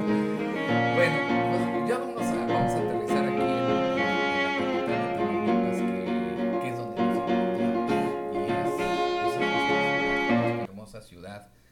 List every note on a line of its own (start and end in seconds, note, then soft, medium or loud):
0.00 0.40 G#3 loud
0.07 0.35 G#3 medium
0.07 0.36 C4 medium
0.07 0.38 D#4 medium
0.07 0.38 A#4 medium
0.36 0.53 G#3 medium
0.36 0.55 A#3 medium
0.36 0.54 C4 medium
0.36 0.54 D#4 medium
0.36 0.52 A#4 medium
0.53 0.68 C4 soft
0.53 1.70 C#4 loud
0.53 0.68 D#4 soft
0.53 0.67 A#4 soft
0.67 0.97 A#2 medium
0.67 0.96 F3 medium
0.67 0.97 A#3 medium
0.67 0.98 C#4 medium
0.67 0.99 F4 medium
0.97 1.27 F3 medium
0.97 1.28 A#3 medium
0.97 1.28 C#4 medium
0.97 1.28 F4 medium
1.28 1.58 A#2 medium
1.28 1.56 F3 medium
1.28 1.57 A#3 medium
1.28 1.58 C#4 medium
1.28 1.59 F4 medium
1.57 1.74 F3 medium
1.57 1.74 A#3 medium
1.57 1.74 C#4 medium
1.57 1.73 F4 medium
1.74 2.18 A#3 soft
1.74 2.18 C#4 medium
1.74 2.17 F4 medium
2.17 2.34 F3 medium
2.17 2.35 A#3 medium
2.17 2.34 C#4 medium
2.17 2.32 F4 medium
2.34 2.47 A#3 soft
2.34 2.48 C#4 medium
2.34 2.47 F4 medium
2.48 2.77 A#2 medium
2.48 2.76 F3 medium
2.48 2.78 A#3 medium
2.48 2.78 C#4 medium
2.48 2.78 F4 medium
2.77 2.94 F3 medium
2.77 2.94 G#3 medium
2.77 2.94 C4 medium
2.77 2.93 F4 medium
2.94 3.08 G#3 soft
2.94 3.08 C4 soft
2.94 3.07 F4 soft
3.08 3.37 C#3 medium
3.08 3.36 F3 medium
3.08 3.39 G#3 loud
3.08 3.37 G#3 medium
3.08 3.38 C4 medium
3.08 3.39 F4 medium
3.37 3.67 F3 medium
3.37 3.67 G#3 medium
3.37 3.99 C4 loud
3.37 3.67 C4 medium
3.37 3.68 F4 medium
3.67 3.97 C#3 medium
3.67 3.96 F3 medium
3.67 3.97 G#3 medium
3.67 3.98 C4 medium
3.67 3.98 F4 medium
3.97 4.14 F3 medium
3.97 4.14 G#3 medium
3.97 4.15 C4 medium
3.97 4.60 C#4 loud
3.97 4.12 F4 medium
4.14 4.56 G#3 soft
4.14 4.57 F4 medium
4.56 4.73 F3 medium
4.56 4.74 G#3 medium
4.56 4.74 C4 medium
4.56 4.88 C4 loud
4.56 4.72 F4 medium
4.73 4.87 G#3 soft
4.73 4.87 C4 soft
4.73 4.87 F4 medium
4.87 5.17 C#3 medium
4.87 5.16 F3 medium
4.87 5.17 G#3 medium
4.87 5.17 A#3 medium
4.87 5.18 C4 medium
4.87 5.18 F4 medium
5.17 5.34 F3 medium
5.17 5.34 G#3 medium
5.17 5.50 G#3 medium
5.17 5.34 C4 medium
5.17 5.32 F4 medium
5.34 5.47 G#3 soft
5.34 5.47 C4 soft
5.34 5.47 F4 medium
5.46 5.75 F#3 medium
5.46 6.08 F#3 medium
5.46 5.76 A#3 medium
5.46 5.77 C#4 medium
5.46 5.78 F4 medium
5.76 6.05 F#3 medium
5.76 6.05 A#3 medium
5.76 6.06 C#4 medium
5.76 6.07 F4 medium
6.06 6.35 F#3 medium
6.06 6.36 A#3 medium
6.06 6.37 C#4 medium
6.06 6.38 F4 medium
6.36 6.53 F#3 medium
6.36 6.54 A#3 medium
6.36 6.53 C#4 medium
6.36 6.52 F4 medium
6.53 6.97 A#3 soft
6.53 6.97 C#4 medium
6.53 6.97 F4 medium
6.96 7.13 F#3 medium
6.96 7.14 A#3 medium
6.96 7.14 C#4 medium
6.96 7.13 F4 medium
7.14 7.27 A#3 soft
7.14 7.28 C#4 medium
7.14 7.28 F4 medium
7.27 7.56 F#3 medium
7.27 7.57 A#3 medium
7.27 7.58 C#4 medium
7.27 7.58 F4 loud
7.58 7.74 F#3 medium
7.58 7.75 A#3 medium
7.58 7.75 C#4 medium
7.58 7.73 F4 medium
7.74 7.88 A#3 soft
7.74 7.88 C#4 soft
7.74 7.88 F4 medium
7.88 8.04 C#3 medium
7.88 8.04 F3 medium
7.88 8.05 G#3 medium
7.88 8.05 C#4 medium
7.88 8.03 F4 medium
8.04 8.35 G#3 soft
8.04 8.34 C#4 medium
8.04 8.33 F4 medium
8.35 8.47 G#3 medium
8.35 8.48 C#4 medium
8.35 8.48 F4 medium
8.47 8.64 C#3 medium
8.47 8.64 F3 medium
8.47 8.65 G#3 medium
8.47 8.65 C#4 medium
8.47 8.63 F4 medium
8.64 8.77 G#3 soft
8.64 8.78 C#4 soft
8.64 8.78 F4 medium
8.77 8.94 F3 medium
8.77 8.94 G#3 medium
8.77 8.94 C#4 medium
8.77 9.34 F4 loud
8.77 8.92 F4 medium
8.94 9.25 G#3 soft
8.94 9.25 C#4 medium
8.94 9.23 F4 medium
9.24 9.37 G#3 soft
9.24 9.38 C#4 soft
9.24 9.38 F4 medium
9.37 9.54 F3 medium
9.37 9.54 G#3 medium
9.37 9.55 C#4 medium
9.37 10.31 C#4 loud
9.37 9.53 F4 medium
9.54 9.68 G#3 soft
9.54 9.68 C#4 soft
9.54 9.68 F4 soft
9.68 9.98 C#3 medium
9.68 9.96 F3 medium
9.68 9.98 G#3 medium
9.68 9.99 C#4 medium
9.68 9.99 F4 medium
9.97 10.27 F3 medium
9.97 10.28 G#3 medium
9.97 10.29 C#4 medium
9.97 10.29 F4 medium
10.28 10.44 A#2 medium
10.28 10.45 F3 medium
10.28 10.45 A#3 medium
10.28 10.59 A#3 loud
10.28 10.44 C#4 medium
10.28 10.43 F4 medium
10.44 10.65 A#3 soft
10.44 10.65 C#4 medium
10.44 10.65 F4 medium
10.62 10.65 G#3 medium